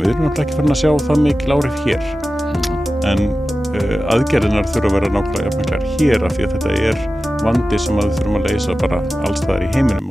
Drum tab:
HH |x-xxx-xxx-xxx-xx|x-xxx-xxx-xxx-xx|x-xxx-xxx-xxx-xx|x-xxx-xxx-xxx-xx|
BD |o---o---o---o---|o---o---o---o---|o---o---o---o---|o---o---o---o---|